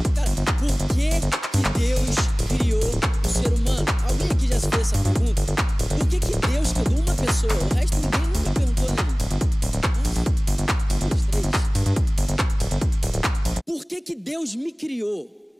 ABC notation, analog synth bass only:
X:1
M:4/4
L:1/16
Q:1/4=141
K:Gm
V:1 name="Analog synth bass" clef=bass
z2 G,,, G,,, z2 G,,, G,,, z2 G,,, G,,, z2 G,, G,,, | z2 G,,, G,,, z2 D,,, G,,, z2 D,,, D,,, z2 B,,, B,,, | z2 G,,, G,,, z2 G,,, G,,, z2 G,,, G,,, z2 G,, G,, | z2 G,,, G,,, z2 D,,, G,,, z2 D,,, D,,, z2 B,,, B,,, |
z2 G,,, G,,, z2 G,,, G,,, z2 G,,, G,,, z2 D,, G,,, | z2 G,,, G,,, z2 D,,, G,,, z2 D,,, D,,, z2 B,,, B,,, | z2 G,,, G,,, z2 G,,, G,,, z2 G,,, G,,, z2 G,, G,, | z2 G,,, G,,, z2 D,,, G,,, z2 D,,, D,,, z2 B,,, B,,, |]